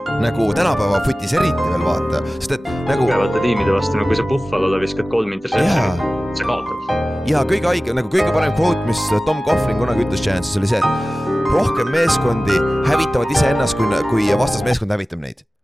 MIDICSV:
0, 0, Header, 1, 2, 480
1, 0, Start_track
1, 0, Tempo, 433213
1, 91, Time_signature, 3, 2, 24, 8
1, 3451, Tempo, 471328
1, 4411, Tempo, 504626
1, 5371, Tempo, 463679
1, 6811, Tempo, 438917
1, 9691, Tempo, 413508
1, 10651, Tempo, 450113
1, 11611, Tempo, 425532
1, 14491, Tempo, 453172
1, 15933, End_track
2, 0, Start_track
2, 0, Title_t, "Grand piano"
2, 0, Program_c, 0, 0
2, 67, Note_on_c, 0, 89, 96
2, 82, Note_on_c, 0, 77, 78
2, 88, Note_on_c, 0, 38, 66
2, 89, Note_on_c, 0, 26, 53
2, 305, Control_c, 0, 64, 127
2, 553, Note_off_c, 0, 38, 0
2, 554, Note_off_c, 0, 26, 0
2, 570, Note_on_c, 0, 56, 59
2, 570, Note_on_c, 0, 60, 58
2, 572, Note_on_c, 0, 62, 64
2, 769, Note_off_c, 0, 77, 0
2, 798, Note_on_c, 0, 86, 91
2, 806, Note_off_c, 0, 89, 0
2, 812, Note_on_c, 0, 74, 65
2, 1041, Note_off_c, 0, 74, 0
2, 1045, Note_on_c, 0, 89, 98
2, 1051, Note_off_c, 0, 86, 0
2, 1055, Note_on_c, 0, 77, 70
2, 1070, Control_c, 0, 64, 0
2, 1484, Note_off_c, 0, 60, 0
2, 1485, Note_off_c, 0, 56, 0
2, 1486, Note_off_c, 0, 62, 0
2, 1493, Note_off_c, 0, 77, 0
2, 1517, Note_on_c, 0, 87, 114
2, 1520, Note_off_c, 0, 89, 0
2, 1527, Note_on_c, 0, 75, 82
2, 1536, Note_on_c, 0, 39, 71
2, 1542, Note_on_c, 0, 27, 63
2, 1746, Note_off_c, 0, 75, 0
2, 1748, Control_c, 0, 64, 127
2, 1749, Note_on_c, 0, 84, 93
2, 1758, Note_off_c, 0, 87, 0
2, 1759, Note_on_c, 0, 72, 69
2, 1985, Note_off_c, 0, 84, 0
2, 1989, Note_off_c, 0, 72, 0
2, 1998, Note_off_c, 0, 39, 0
2, 2001, Note_off_c, 0, 27, 0
2, 2001, Note_on_c, 0, 84, 90
2, 2016, Note_on_c, 0, 72, 76
2, 2022, Note_on_c, 0, 55, 64
2, 2027, Note_on_c, 0, 60, 68
2, 2464, Note_off_c, 0, 72, 0
2, 2491, Note_off_c, 0, 84, 0
2, 2511, Control_c, 0, 64, 0
2, 2920, Note_off_c, 0, 55, 0
2, 2922, Note_off_c, 0, 60, 0
2, 2938, Note_on_c, 0, 77, 98
2, 2957, Note_on_c, 0, 41, 63
2, 2958, Note_on_c, 0, 29, 64
2, 2958, Note_on_c, 0, 65, 80
2, 3141, Control_c, 0, 64, 127
2, 3175, Note_on_c, 0, 80, 89
2, 3182, Note_off_c, 0, 65, 0
2, 3188, Note_off_c, 0, 77, 0
2, 3193, Note_on_c, 0, 68, 71
2, 3431, Note_off_c, 0, 68, 0
2, 3437, Note_off_c, 0, 29, 0
2, 3437, Note_off_c, 0, 41, 0
2, 3440, Note_off_c, 0, 80, 0
2, 3446, Note_on_c, 0, 82, 106
2, 3451, Note_on_c, 0, 70, 75
2, 3459, Note_on_c, 0, 56, 58
2, 3462, Note_on_c, 0, 60, 65
2, 3670, Note_on_c, 0, 84, 79
2, 3674, Note_off_c, 0, 70, 0
2, 3677, Note_on_c, 0, 72, 73
2, 3688, Note_off_c, 0, 82, 0
2, 3893, Note_off_c, 0, 56, 0
2, 3895, Note_off_c, 0, 60, 0
2, 3906, Note_off_c, 0, 72, 0
2, 3907, Note_on_c, 0, 83, 97
2, 3920, Note_off_c, 0, 84, 0
2, 3925, Note_on_c, 0, 71, 71
2, 3926, Note_on_c, 0, 42, 61
2, 3927, Note_on_c, 0, 57, 43
2, 3931, Note_on_c, 0, 30, 53
2, 3932, Note_on_c, 0, 60, 44
2, 3939, Note_on_c, 0, 62, 42
2, 3946, Control_c, 0, 64, 0
2, 4121, Control_c, 0, 64, 127
2, 4142, Note_on_c, 0, 81, 83
2, 4150, Note_off_c, 0, 71, 0
2, 4156, Note_on_c, 0, 69, 62
2, 4158, Note_off_c, 0, 83, 0
2, 4369, Note_off_c, 0, 57, 0
2, 4372, Note_off_c, 0, 60, 0
2, 4375, Note_off_c, 0, 62, 0
2, 4386, Note_on_c, 0, 83, 82
2, 4388, Note_off_c, 0, 69, 0
2, 4395, Note_off_c, 0, 42, 0
2, 4398, Note_off_c, 0, 30, 0
2, 4398, Note_off_c, 0, 81, 0
2, 4398, Note_on_c, 0, 71, 60
2, 4402, Note_on_c, 0, 31, 50
2, 4404, Note_on_c, 0, 43, 60
2, 4424, Control_c, 0, 64, 0
2, 4650, Control_c, 0, 64, 127
2, 4877, Note_off_c, 0, 31, 0
2, 4878, Note_off_c, 0, 43, 0
2, 4888, Note_on_c, 0, 55, 52
2, 4894, Note_on_c, 0, 59, 47
2, 4903, Note_on_c, 0, 62, 52
2, 5327, Note_off_c, 0, 71, 0
2, 5359, Note_off_c, 0, 83, 0
2, 5382, Control_c, 0, 64, 0
2, 5807, Note_off_c, 0, 55, 0
2, 5810, Note_off_c, 0, 59, 0
2, 5815, Note_off_c, 0, 62, 0
2, 5840, Note_on_c, 0, 79, 99
2, 5854, Note_on_c, 0, 72, 75
2, 5854, Note_on_c, 0, 75, 78
2, 5860, Note_on_c, 0, 24, 58
2, 5860, Note_on_c, 0, 36, 68
2, 6050, Control_c, 0, 64, 127
2, 6072, Note_off_c, 0, 72, 0
2, 6073, Note_off_c, 0, 75, 0
2, 6078, Note_on_c, 0, 82, 91
2, 6082, Note_off_c, 0, 79, 0
2, 6324, Note_off_c, 0, 24, 0
2, 6324, Note_off_c, 0, 36, 0
2, 6327, Note_on_c, 0, 84, 83
2, 6330, Note_off_c, 0, 82, 0
2, 6336, Note_on_c, 0, 75, 68
2, 6340, Note_on_c, 0, 79, 61
2, 6344, Note_on_c, 0, 55, 49
2, 6348, Note_on_c, 0, 60, 50
2, 6356, Note_on_c, 0, 63, 58
2, 6778, Note_off_c, 0, 75, 0
2, 6781, Note_off_c, 0, 79, 0
2, 6787, Note_on_c, 0, 86, 104
2, 6807, Note_off_c, 0, 84, 0
2, 6821, Control_c, 0, 64, 0
2, 7033, Note_on_c, 0, 84, 85
2, 7036, Note_off_c, 0, 86, 0
2, 7241, Note_off_c, 0, 55, 0
2, 7244, Note_off_c, 0, 60, 0
2, 7248, Note_off_c, 0, 63, 0
2, 7273, Note_off_c, 0, 84, 0
2, 7280, Note_on_c, 0, 79, 98
2, 7288, Note_on_c, 0, 75, 72
2, 7289, Note_on_c, 0, 72, 76
2, 7292, Note_on_c, 0, 39, 64
2, 7296, Note_on_c, 0, 27, 60
2, 7498, Control_c, 0, 64, 127
2, 7749, Note_off_c, 0, 39, 0
2, 7751, Note_off_c, 0, 27, 0
2, 7779, Note_on_c, 0, 55, 55
2, 7785, Note_on_c, 0, 60, 51
2, 7786, Note_on_c, 0, 63, 59
2, 8265, Control_c, 0, 64, 0
2, 8674, Note_off_c, 0, 75, 0
2, 8675, Note_off_c, 0, 72, 0
2, 8682, Note_off_c, 0, 55, 0
2, 8685, Note_off_c, 0, 60, 0
2, 8685, Note_off_c, 0, 63, 0
2, 8699, Note_on_c, 0, 75, 100
2, 8709, Note_on_c, 0, 68, 79
2, 8711, Note_on_c, 0, 72, 75
2, 8715, Note_off_c, 0, 79, 0
2, 8717, Note_on_c, 0, 44, 74
2, 8719, Note_on_c, 0, 32, 62
2, 8917, Control_c, 0, 64, 127
2, 8932, Note_off_c, 0, 68, 0
2, 8933, Note_off_c, 0, 72, 0
2, 8934, Note_on_c, 0, 79, 86
2, 8944, Note_off_c, 0, 75, 0
2, 9192, Note_off_c, 0, 44, 0
2, 9193, Note_off_c, 0, 32, 0
2, 9195, Note_on_c, 0, 80, 101
2, 9196, Note_off_c, 0, 79, 0
2, 9209, Note_on_c, 0, 72, 69
2, 9211, Note_on_c, 0, 75, 65
2, 9214, Note_on_c, 0, 56, 61
2, 9215, Note_on_c, 0, 60, 52
2, 9222, Note_on_c, 0, 63, 58
2, 9441, Note_off_c, 0, 72, 0
2, 9443, Note_off_c, 0, 75, 0
2, 9450, Note_on_c, 0, 82, 70
2, 9452, Note_off_c, 0, 80, 0
2, 9565, Note_on_c, 0, 84, 87
2, 9573, Note_off_c, 0, 82, 0
2, 9686, Note_on_c, 0, 82, 106
2, 9687, Note_off_c, 0, 84, 0
2, 9700, Control_c, 0, 64, 0
2, 9915, Note_on_c, 0, 80, 92
2, 9928, Note_off_c, 0, 82, 0
2, 10124, Note_off_c, 0, 56, 0
2, 10125, Note_off_c, 0, 60, 0
2, 10129, Note_off_c, 0, 63, 0
2, 10156, Note_on_c, 0, 75, 101
2, 10158, Note_off_c, 0, 80, 0
2, 10166, Note_on_c, 0, 72, 75
2, 10167, Note_on_c, 0, 68, 75
2, 10169, Note_on_c, 0, 36, 72
2, 10178, Note_on_c, 0, 24, 65
2, 10397, Control_c, 0, 64, 127
2, 10639, Note_off_c, 0, 36, 0
2, 10644, Note_off_c, 0, 24, 0
2, 10664, Note_on_c, 0, 56, 58
2, 10669, Note_on_c, 0, 60, 55
2, 10669, Note_on_c, 0, 63, 62
2, 11135, Control_c, 0, 64, 0
2, 11452, Note_off_c, 0, 68, 0
2, 11452, Note_off_c, 0, 72, 0
2, 11479, Note_on_c, 0, 82, 83
2, 11490, Note_off_c, 0, 75, 0
2, 11575, Note_off_c, 0, 56, 0
2, 11578, Note_off_c, 0, 60, 0
2, 11578, Note_off_c, 0, 63, 0
2, 11604, Note_off_c, 0, 82, 0
2, 11610, Note_on_c, 0, 87, 120
2, 11626, Note_on_c, 0, 82, 92
2, 11627, Note_on_c, 0, 79, 92
2, 11631, Note_on_c, 0, 27, 66
2, 11632, Note_on_c, 0, 39, 72
2, 11820, Control_c, 0, 64, 127
2, 12091, Note_off_c, 0, 27, 0
2, 12091, Note_off_c, 0, 39, 0
2, 12109, Note_on_c, 0, 55, 56
2, 12114, Note_on_c, 0, 62, 64
2, 12117, Note_on_c, 0, 67, 67
2, 12301, Note_off_c, 0, 82, 0
2, 12302, Note_off_c, 0, 79, 0
2, 12327, Note_on_c, 0, 84, 99
2, 12338, Note_off_c, 0, 87, 0
2, 12556, Note_on_c, 0, 86, 103
2, 12570, Note_off_c, 0, 84, 0
2, 12592, Control_c, 0, 64, 0
2, 12681, Note_on_c, 0, 87, 87
2, 12682, Note_off_c, 0, 86, 0
2, 12794, Note_on_c, 0, 91, 78
2, 12802, Note_off_c, 0, 87, 0
2, 12900, Note_on_c, 0, 89, 89
2, 12916, Note_off_c, 0, 91, 0
2, 12999, Note_off_c, 0, 55, 0
2, 13002, Note_off_c, 0, 62, 0
2, 13003, Note_off_c, 0, 67, 0
2, 13026, Note_off_c, 0, 89, 0
2, 13028, Note_on_c, 0, 87, 106
2, 13038, Note_on_c, 0, 79, 90
2, 13041, Note_on_c, 0, 84, 84
2, 13043, Note_on_c, 0, 36, 76
2, 13044, Note_on_c, 0, 24, 68
2, 13272, Control_c, 0, 64, 127
2, 13495, Note_off_c, 0, 79, 0
2, 13496, Note_off_c, 0, 84, 0
2, 13501, Note_on_c, 0, 89, 117
2, 13517, Note_off_c, 0, 24, 0
2, 13517, Note_off_c, 0, 36, 0
2, 13521, Note_on_c, 0, 55, 58
2, 13524, Note_off_c, 0, 87, 0
2, 13531, Note_on_c, 0, 60, 57
2, 13534, Note_on_c, 0, 67, 70
2, 13880, Note_on_c, 0, 86, 81
2, 13895, Note_off_c, 0, 89, 0
2, 13998, Note_on_c, 0, 87, 98
2, 14007, Note_on_c, 0, 79, 88
2, 14012, Note_on_c, 0, 84, 83
2, 14015, Note_off_c, 0, 86, 0
2, 14042, Control_c, 0, 64, 0
2, 14342, Note_on_c, 0, 82, 79
2, 14343, Note_off_c, 0, 79, 0
2, 14345, Note_off_c, 0, 84, 0
2, 14364, Note_off_c, 0, 87, 0
2, 14444, Note_off_c, 0, 55, 0
2, 14449, Note_off_c, 0, 60, 0
2, 14451, Note_off_c, 0, 67, 0
2, 14461, Note_on_c, 0, 79, 100
2, 14475, Note_off_c, 0, 82, 0
2, 14476, Note_on_c, 0, 70, 81
2, 14476, Note_on_c, 0, 74, 84
2, 14479, Note_on_c, 0, 34, 75
2, 14481, Note_on_c, 0, 46, 61
2, 14672, Control_c, 0, 64, 127
2, 14682, Note_on_c, 0, 82, 86
2, 14692, Note_off_c, 0, 70, 0
2, 14692, Note_off_c, 0, 74, 0
2, 14701, Note_off_c, 0, 79, 0
2, 14805, Note_on_c, 0, 86, 72
2, 14819, Note_off_c, 0, 82, 0
2, 14937, Note_on_c, 0, 84, 104
2, 14940, Note_off_c, 0, 34, 0
2, 14941, Note_off_c, 0, 46, 0
2, 14946, Note_off_c, 0, 86, 0
2, 14955, Note_on_c, 0, 58, 53
2, 14966, Note_on_c, 0, 62, 52
2, 14967, Note_on_c, 0, 67, 54
2, 15195, Note_on_c, 0, 82, 83
2, 15200, Note_off_c, 0, 84, 0
2, 15407, Note_off_c, 0, 58, 0
2, 15412, Note_off_c, 0, 62, 0
2, 15413, Note_off_c, 0, 67, 0
2, 15434, Note_on_c, 0, 80, 89
2, 15444, Note_off_c, 0, 82, 0
2, 15447, Note_on_c, 0, 72, 66
2, 15450, Note_on_c, 0, 75, 70
2, 15451, Note_on_c, 0, 56, 47
2, 15452, Note_on_c, 0, 36, 58
2, 15453, Note_on_c, 0, 24, 58
2, 15459, Control_c, 0, 64, 0
2, 15462, Note_on_c, 0, 60, 45
2, 15468, Note_on_c, 0, 63, 42
2, 15667, Note_on_c, 0, 79, 73
2, 15670, Note_off_c, 0, 72, 0
2, 15671, Note_off_c, 0, 75, 0
2, 15676, Control_c, 0, 64, 127
2, 15680, Note_off_c, 0, 80, 0
2, 15799, Note_off_c, 0, 79, 0
2, 15805, Note_on_c, 0, 77, 64
2, 15891, Note_off_c, 0, 56, 0
2, 15896, Note_off_c, 0, 60, 0
2, 15899, Note_off_c, 0, 63, 0
2, 15919, Note_off_c, 0, 24, 0
2, 15919, Note_off_c, 0, 36, 0
2, 15931, Note_off_c, 0, 77, 0
2, 15933, End_track
0, 0, End_of_file